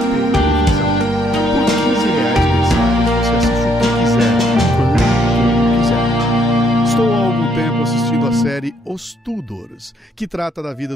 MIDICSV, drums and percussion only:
0, 0, Header, 1, 2, 480
1, 0, Start_track
1, 0, Key_signature, -2, "major"
1, 0, Tempo, 665188
1, 489, Time_signature, 6, 3, 24, 8
1, 1454, Tempo, 708383
1, 2414, Tempo, 756620
1, 2894, Tempo, 807537
1, 6804, End_track
2, 0, Start_track
2, 0, Title_t, "Drums"
2, 7, Note_on_c, 9, 51, 42
2, 79, Note_off_c, 9, 51, 0
2, 245, Note_on_c, 9, 51, 37
2, 250, Note_on_c, 9, 36, 92
2, 317, Note_off_c, 9, 51, 0
2, 322, Note_off_c, 9, 36, 0
2, 483, Note_on_c, 9, 51, 66
2, 485, Note_on_c, 9, 36, 120
2, 555, Note_off_c, 9, 51, 0
2, 558, Note_off_c, 9, 36, 0
2, 726, Note_on_c, 9, 51, 38
2, 798, Note_off_c, 9, 51, 0
2, 964, Note_on_c, 9, 51, 47
2, 1037, Note_off_c, 9, 51, 0
2, 1206, Note_on_c, 9, 51, 73
2, 1211, Note_on_c, 9, 38, 102
2, 1279, Note_off_c, 9, 51, 0
2, 1283, Note_off_c, 9, 38, 0
2, 1446, Note_on_c, 9, 51, 40
2, 1514, Note_off_c, 9, 51, 0
2, 1687, Note_on_c, 9, 51, 38
2, 1688, Note_on_c, 9, 36, 90
2, 1755, Note_off_c, 9, 51, 0
2, 1756, Note_off_c, 9, 36, 0
2, 1922, Note_on_c, 9, 51, 73
2, 1924, Note_on_c, 9, 36, 116
2, 1990, Note_off_c, 9, 51, 0
2, 1992, Note_off_c, 9, 36, 0
2, 2169, Note_on_c, 9, 51, 39
2, 2237, Note_off_c, 9, 51, 0
2, 2413, Note_on_c, 9, 36, 91
2, 2414, Note_on_c, 9, 51, 49
2, 2477, Note_off_c, 9, 36, 0
2, 2477, Note_off_c, 9, 51, 0
2, 2659, Note_on_c, 9, 38, 63
2, 2723, Note_off_c, 9, 38, 0
2, 2901, Note_on_c, 9, 38, 84
2, 2960, Note_off_c, 9, 38, 0
2, 3015, Note_on_c, 9, 38, 88
2, 3074, Note_off_c, 9, 38, 0
2, 3130, Note_on_c, 9, 38, 98
2, 3189, Note_off_c, 9, 38, 0
2, 3365, Note_on_c, 9, 49, 84
2, 3366, Note_on_c, 9, 36, 97
2, 3424, Note_off_c, 9, 49, 0
2, 3425, Note_off_c, 9, 36, 0
2, 4088, Note_on_c, 9, 37, 58
2, 4147, Note_off_c, 9, 37, 0
2, 6804, End_track
0, 0, End_of_file